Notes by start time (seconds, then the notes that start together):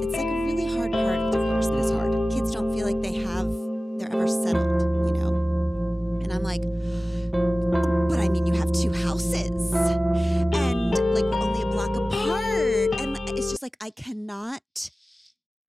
Already playing: E1 A3 G4 C5
0.14 E4
0.93 E1 A3 E4 G4 C5
1.32 A1 A3 G4 C5
2.53 E1
3.15 E1
3.33 A1
4.13 A3 G4 C5
4.52 D2 F3 E4 C5
5.73 A1
7.33 A1 F3 E4 C5
7.73 D2 F3 E4 C5
8.93 A1
9.55 A1
9.72 C2 F3 E4 E5
10.13 D2
10.53 G4
10.75 A1
10.93 A1 G3 G4 A4 C5
11.33 A#4
12.13 E1 A4
12.92 G4